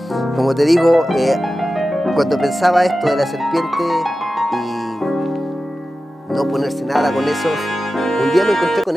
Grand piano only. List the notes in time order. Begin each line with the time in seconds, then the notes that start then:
Already playing: G#2 F3 C4 C5
0.10 C3 E3 A#3
0.77 E5
0.93 E5
1.08 F2 D#3 G#3 G5
1.25 F5
1.44 G#5
1.59 F5
1.76 D#5
1.92 C#5
2.05 G#2 F#3 C4 D#5
2.31 E5
2.40 F5
2.74 F#5
2.90 F5
3.03 C#3 G#3 E4 E5
3.23 G#5
3.40 A#5
3.57 C6
3.73 C#6
3.90 A#5
4.05 G#5
4.21 C6
4.37 A#5
4.53 G#5
5.00 D#3 G3 C#4
6.29 D#3 G3 C#4
6.95 G#1 G#2 C4 D#4 F4 G#4 A#4
7.94 C4 D#4 F4 G#4 C5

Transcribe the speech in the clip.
como te digo, eh, cuando pensaba esto de la serpiente y no ponerse nada con eso, Un día me encontré con